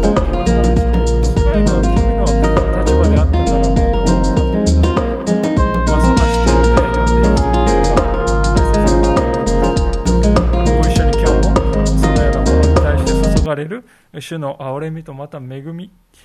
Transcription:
Already playing: C#3 F3 G#3 A#3 F4
0.03 G#3 C#4 F4 G#4 C5, muted conga, shaker
0.16 F1, kick, snare, shaker
0.33 F4
0.45 A#1 A#3, high conga, shaker
0.64 muted conga, shaker
0.76 A#3, kick, shaker
0.93 A#4, muted conga
1.07 shaker
1.23 muted conga, shaker
1.36 G#1 D#3 F#3 G#3 C4 A#4, kick, shaker
1.53 G#3
1.66 D#4 F#4 A#4 C5, high conga, low conga, shaker
1.83 F4, shaker
1.96 A#3, kick, shaker
2.26 A#3, shaker
2.42 F#3 D#4 A#4 D#5, muted conga, shaker
2.57 kick, snare, shaker
2.85 D#2 D#4 F#4 A#4 C5, muted conga, shaker
3.03 G#3, low conga, shaker
3.16 kick, shaker
3.33 F4
3.46 F#1 A#3, shaker
3.63 high conga, shaker
3.76 A#3, kick, shaker
3.93 A#4
4.05 F#3 D#4 A#4 C5, high conga, low conga, shaker
4.24 shaker
4.37 A#4, kick, shaker
4.53 G#3, high conga
4.66 D#2, high conga, shaker
4.83 D#4 F4 F#4 A#4 C5, muted conga, shaker
4.96 A#3, kick, snare, shaker
5.26 G#3, high conga, shaker
5.43 D#4, muted conga, shaker
5.57 A#1 G#3 C5, kick, shaker
5.74 muted conga
5.87 D#4 A#4, low conga, shaker
6.03 C4, muted conga, shaker
6.16 A#1 C#3 F3 G#3 A#3 F4, kick, closed hi-hat, crash, shaker
6.34 closed hi-hat
6.46 A#3 C#4 F4 G#4 A#4 C5, low conga, shaker
6.63 A#4, closed hi-hat, shaker
6.77 kick, snare, closed hi-hat, shaker
6.94 closed hi-hat
7.06 A#4, shaker
7.23 G#3 C#4 F4 G#4 C#5, muted conga, shaker
7.37 G#4, kick, closed hi-hat, high conga, shaker
7.53 F4, closed hi-hat, muted conga
7.66 F1 A#3 C#4 F4 G#4 C5, shaker
7.83 closed hi-hat, low conga, shaker
7.96 A#3 F4, kick, snare, closed hi-hat, shaker
8.05 D#4
8.13 F4 A#4
8.27 G#1, shaker
8.44 closed hi-hat, high conga, shaker
8.56 D#4 A#4 C5, kick, closed hi-hat, shaker
8.73 G#3, closed hi-hat
8.84 C#4 F4 G#4, low conga, shaker
8.88 C5
9.03 F4, closed hi-hat, shaker
9.16 A#3, kick, snare, closed hi-hat, shaker
9.34 closed hi-hat
9.46 F1 A#3, shaker
9.62 C#4 F4 G#4 A#4 C5, muted conga, shaker
9.76 F1, kick, closed hi-hat, shaker
9.93 closed hi-hat
10.05 A#1 A#4, high conga, shaker
10.23 G#3, closed hi-hat, shaker
10.36 kick, snare, closed hi-hat, high conga, shaker
10.53 F4
10.65 A#3, low conga, shaker
10.83 closed hi-hat, muted conga, shaker
10.96 G#1 D#3 F#3 G#3 A#3 C4, kick, closed hi-hat, shaker
11.13 A#4, closed hi-hat
11.24 D#4 F#4 A#4 C5, low conga, shaker
11.43 closed hi-hat, shaker
11.56 A#4, kick, snare, closed hi-hat, shaker
11.73 G#3, closed hi-hat
11.86 shaker
12.02 F#3 D#4 F4 A#4 D#5, muted conga, shaker
12.16 A#3, kick, closed hi-hat, high conga, shaker
12.33 closed hi-hat, muted conga
12.45 D#2 A#3 D#4 F#4 A#4 C5, shaker
12.63 A#4, closed hi-hat, low conga, shaker
12.76 kick, snare, closed hi-hat, shaker
13.06 F#1 A#4, shaker
13.23 G#3, closed hi-hat, high conga, shaker
13.36 kick, closed hi-hat, shaker

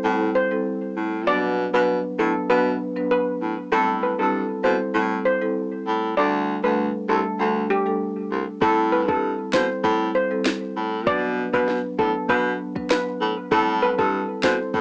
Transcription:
0.04 A2 G3 C4 E4 A4
0.35 C5
0.51 G3 C4 E4 A4
0.96 A2
1.27 B2 F#3 B3 D4 B4 D5
1.74 B2 F#3 B3 D4 B4
2.19 A2 F#3 B3 D4 A4 B4
2.49 B2 F#3 B3 D4 B4
2.96 F#3 B3 D4 B4
3.11 B4
3.41 A2
3.72 A2 G3 C4 E4 A4
4.03 B4
4.19 G2 G3 C4 E4 A4
4.64 B2 G3 C4 E4 A4 C5
4.94 A2 G3 C4 E4 A4
5.25 C5
5.41 G3 C4 E4 A4
5.86 A2
6.17 D2 G3 A3 D4 A4 D5
6.64 D2 G3 A3 D4 A4 B4
7.09 C2 G3 A3 D4 A4
7.39 D2 G3 A3 D4 A4
7.70 G4
7.86 G3 A3 D4 A4
8.31 C2
8.62 A2 G3 C4 E4 A4, kick
8.93 B4
9.08 G2 G3 C4 E4 A4, kick
9.53 B2 G3 C4 E4 A4 C5, finger snap, kick, snare
9.84 A2 G3 C4 E4 A4, kick
10.15 C5
10.31 G3 C4 E4 A4
10.46 finger snap, snare
10.76 A2
11.06 B2 F#3 B3 D4 B4 D5, kick
11.53 B2 F#3 B3 D4 B4, kick
11.68 snare
11.98 A2 F#3 B3 D4 A4 B4, kick
12.29 B2 F#3 B3 D4 B4, kick
12.76 F#3 B3 D4 B4, kick
12.90 B4, finger snap, snare
13.21 A2
13.51 A2 G3 C4 E4 A4, kick
13.82 B4
13.98 G2 G3 C4 E4 A4, kick
14.43 B2 G3 C4 E4 A4 C5, finger snap, kick, snare
14.74 A2 G3 C4 E4 A4, kick

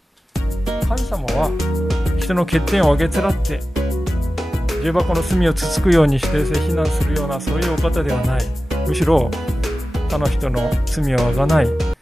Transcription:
0.35 F#1 F#3 C#4 D#4 A#4, kick, closed hi-hat, shaker
0.51 shaker
0.66 A#3 D#4 F#4 A#4 D#5, shaker
0.82 F1 F#3 C#4 D#4 A#4, kick, shaker
0.98 closed hi-hat, shaker
1.13 shaker
1.28 F#1 F#3 A#3 C#4 D#4 F#4 A#4 C#5, snare, clap, shaker
1.44 F#4, shaker
1.59 D#2 F#3 C#4 D#4 A#4, closed hi-hat, shaker
1.75 shaker
1.90 F#3 C#4 D#4 A#4, kick, snare
2.06 D#2 F#3 C#4 D#4 A#4, kick, shaker
2.22 cross-stick, closed hi-hat, shaker
2.37 shaker
2.52 B1 F#3 C#4 D#4 A#4, shaker
2.67 F#3 C#4 D#4 A#4, snare, clap, shaker
2.83 C#2 G#3 C#4 F4 B4, kick, closed hi-hat, shaker
2.98 shaker
3.14 G#3 C#4 F4 B4 D#5, shaker
3.29 B1 G#3 C#4 F4 B4, kick, shaker
3.45 closed hi-hat, shaker
3.61 shaker
3.76 C#2 G#3 C#4 F4 B4 C#5, shaker
3.91 F#4, shaker
4.06 E2 G#3 B3 E4 B4, kick, closed hi-hat, shaker
4.22 shaker
4.37 B3 E4 G#4 B4, snare, high timbale
4.53 B1 G#3 B3 E4 B4, kick, shaker
4.68 G#4, cross-stick, snare, clap, closed hi-hat, shaker
4.84 shaker
4.99 D#2 G#3 B3 E4 G#4 B4, kick, high timbale, shaker
5.15 B3 E4 G#4 B4, snare, shaker
5.30 F#1 F#3 C#4 D#4 A#4, kick, closed hi-hat, shaker
5.46 shaker
5.61 F#3 C#4 D#4 A#4 D#5, shaker
5.77 F1 F#3 C#4 D#4 A#4, kick, shaker
5.92 closed hi-hat, shaker
6.08 shaker
6.23 F#1 F#3 C#4 D#4 A#4 C#5, snare, clap, shaker
6.38 F#4, shaker
6.54 D#2 F#3 C#4 D#4 A#4, closed hi-hat, shaker
6.69 shaker
6.85 F#3 C#4 D#4 A#4, kick, snare
7.01 D#2 F#3 C#4 D#4 A#4, kick, shaker
7.16 cross-stick, closed hi-hat, shaker
7.32 shaker
7.47 B1 F#3 C#4 D#4 A#4, shaker
7.62 F#3 C#4 D#4 A#4, snare, clap, shaker
7.78 C#2 G#3 C#4 F4 B4, kick, closed hi-hat, shaker
7.93 shaker
8.09 G#3 C#4 F4 B4 D#5, shaker
8.24 B1 G#3 C#4 F4 B4, kick, shaker
8.40 cross-stick, closed hi-hat, shaker
8.55 shaker
8.70 C#2 G#3 C#4 F4 B4 C#5, shaker
8.86 F#4, shaker
9.01 E2 G#3 B3 E4 B4, kick, closed hi-hat, shaker
9.17 shaker
9.32 B3 E4 G#4 B4, snare, high timbale, shaker
9.48 B1 G#3 B3 E4 B4, kick, shaker
9.64 G#4, cross-stick, snare, clap, closed hi-hat, shaker
9.79 shaker
9.94 D#2 G#3 B3 E4 G#4 B4, kick, high timbale, shaker
10.10 muted nylon-string guitar stroke, snare, shaker
10.25 F#1 F#3 C#4 D#4 A#4, kick, closed hi-hat, shaker
10.41 shaker
10.56 A#3 D#4 F#4 A#4 D#5, shaker
10.72 F1 F#3 C#4 D#4 A#4, kick, shaker
10.87 closed hi-hat, shaker
11.03 shaker
11.18 F#1 F#3 A#3 C#4 D#4 F#4 A#4 C#5, snare, clap, shaker
11.33 F#4, shaker
11.49 D#2 F#3 C#4 D#4 A#4, closed hi-hat, shaker
11.65 shaker
11.80 F#3 C#4 D#4 A#4, kick, snare

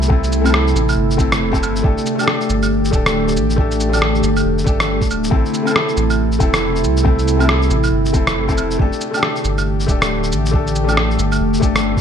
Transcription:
Already playing: C2 C3 A3 C4 E4 A4
0.02 shaker
0.08 A3 C4 E4, kick
0.12 A4
0.24 cabasa, shaker
0.32 cabasa
0.41 A3 C4
0.46 E4 A4, claves, shaker
0.54 cross-stick
0.67 shaker
0.75 A1, cabasa
0.89 claves, shaker
0.97 G1
1.11 shaker
1.17 A3 C4 E4 A4, kick, cabasa
1.32 cross-stick, shaker
1.40 E1
1.52 A3 C4 E4 A4, kick, shaker
1.63 G1, cabasa, claves
1.76 shaker
1.82 G1 D3 A3 D4 G4 A4, kick
1.98 shaker
2.06 cabasa
2.15 A3 D4, claves, shaker
2.21 G4 A4
2.28 cross-stick
2.41 shaker
2.50 G1, cabasa
2.63 claves, shaker
2.85 shaker
2.91 D1 A3 D4 G4, kick, cabasa
2.95 A4
3.06 cross-stick, shaker
3.28 shaker
3.37 A1, cabasa
3.50 shaker
3.56 A3 D4 G4, kick
3.60 A4
3.71 cabasa, shaker
3.80 cabasa
3.89 A3 D4
3.93 G4 A4, claves, shaker
4.02 cross-stick
4.15 shaker
4.23 G1, cabasa
4.37 claves, shaker
4.45 F1
4.58 shaker
4.64 G1 A3 D4 G4, kick, cabasa
4.68 A4
4.80 cross-stick, shaker
5.02 kick, shaker
5.10 D1, cabasa, claves
5.24 shaker
5.30 A1 C3 A3 C4 E4 A4, kick
5.45 shaker
5.54 cabasa
5.63 A3 C4
5.67 E4 A4, claves, shaker
5.76 cross-stick
5.89 shaker
5.97 A1, cabasa
6.10 claves, shaker
6.32 shaker
6.39 E1 A3 C4 E4 A4, kick, cabasa
6.54 cross-stick, shaker
6.76 shaker
6.84 C2, cabasa
6.97 shaker
7.03 A3 C4 E4 A4, kick
7.19 cabasa, shaker
7.28 cabasa
7.37 A3 C4, claves, shaker
7.42 E4 A4
7.49 cross-stick
7.62 shaker
7.70 A1, cabasa
7.84 claves, shaker
7.92 G1
8.05 shaker
8.13 E1 A3 C4 E4 A4, kick, cabasa
8.27 cross-stick, shaker
8.36 G1
8.47 A3 C4 E4, kick, shaker
8.52 A4
8.58 E1, cabasa, claves
8.71 shaker
8.78 G1 D3 A3 D4 G4 A4, kick
8.92 shaker
9.01 cabasa
9.11 A3 D4, claves, shaker
9.16 G4 A4
9.23 cross-stick
9.36 shaker
9.44 G1, cabasa
9.58 claves, shaker
9.80 shaker
9.86 D1 A3 D4 G4, kick, cabasa
9.90 A4
10.02 cross-stick, shaker
10.24 shaker
10.32 A1, cabasa
10.46 shaker
10.51 A3 D4 G4 A4, kick
10.67 cabasa, shaker
10.75 cabasa
10.84 A3 D4
10.89 G4 A4, claves, shaker
10.97 cross-stick
11.11 shaker
11.19 G1, cabasa
11.32 claves, shaker
11.40 F1
11.54 shaker
11.60 G1 A3 D4 G4 A4, kick, cabasa
11.76 cross-stick, shaker
11.97 kick

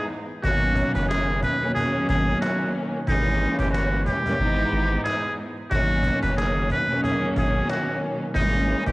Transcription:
Already playing: G#2 E3 G#3 B3 D#4
0.10 cajon slap
0.29 cajon slap
0.44 G#1 B2 D#3 F#3 A#3 C#4 F#4, cajon bass
0.75 cajon bass
0.95 F#1 B4, cajon bass
1.09 G#4, cajon slap
1.43 B4, cajon bass
1.61 B2 D#3 F#3 A#3 C#4, cajon slap
1.74 G#4, cajon bass
2.09 G#1 G#4, cajon bass
2.41 F#4, cajon slap
2.93 cajon slap
3.07 G#1 E3 G3 G#3 A#3 C#4 D#4, cajon bass
3.59 G1 G4, cajon bass
3.71 F#4, cajon slap
4.06 G4, cajon bass
4.25 G#2 E3 G3 A#3 C#4, cajon bass
4.39 G#1 G#2 E3 G#3 B3 D#4, cajon slap
4.71 G#1, cajon slap
5.04 G#4, cajon slap
5.38 cajon slap
5.56 cajon slap
5.71 G#1 B2 D#3 F#3 A#3 C#4 F#4, cajon bass
6.03 cajon bass
6.22 F#1 B4, cajon bass
6.37 G#4, cajon slap
6.70 B4, cajon bass
6.88 B2 D#3 F#3 A#3 C#4, cajon slap
7.03 G#4, cajon bass
7.36 G#1 G#4, cajon bass
7.69 F#4, cajon slap
8.20 cajon slap
8.34 G#1 E3 G3 G#3 A#3 C#4 D#4, cajon bass
8.68 cajon slap
8.86 G1 G4, cajon bass

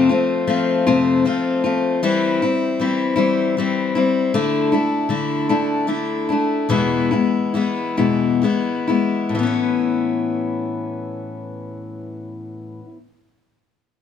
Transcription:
0.09 F3 A3 C4 F4
0.47 F3 A3 C4 F4
0.87 F2 C3 F3 A3 C4 F4
1.25 F3 A3 C4 F4
1.64 F3 A3 C4 F4
2.03 E3 G3 C4 E4
2.42 G3 C4 E4
2.80 E3 G3 C4 E4
3.16 E3 G3 C4 E4
3.57 E3 G3 C4 E4
3.95 G3 C4 E4
4.34 D3 A3 D4 E4
4.72 A3 D4 E4
5.09 D3 A3 D4 E4
5.49 D3 A3 D4 E4
5.87 D3 A3 D4 E4
6.29 A3 D4 E4
6.69 E2 B2 E3 G#3 B3 E4
7.11 E3 G#3 B3 E4
7.54 E3 G#3 B3 E4
7.97 E2 B2 E3 G#3 B3 E4
8.42 E3 G#3 B3 E4
8.88 E3 G#3 B3 E4
9.29 A2
9.35 E3 B3
9.43 C#4 E4

